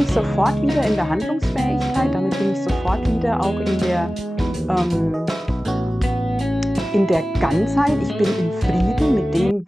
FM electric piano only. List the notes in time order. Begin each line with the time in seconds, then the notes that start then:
Already playing: C#3 B3 D#4 E4 C#5
0.09 C#3 E3 B3 D#4 C#5
1.41 C#3 B3 D#4 E4 B4
1.95 C#3 B3 D#4 E4 C#5
2.69 E3 B3 D#4 F#4 G#4
4.37 E3 B3 D#4 F#4 B4
4.92 F#4 B4
5.14 G#4 D#5
5.30 B4 E5
5.50 F#4 B4
5.65 A2 A3 B3 C#4 F#4
7.34 A2 A3 B3 C#4 F#4
7.87 A2 A3 B3 C#4 G#4
8.62 A2 A3 B3 C#4 D#4
8.99 D3 A3 C#4 E4 F#4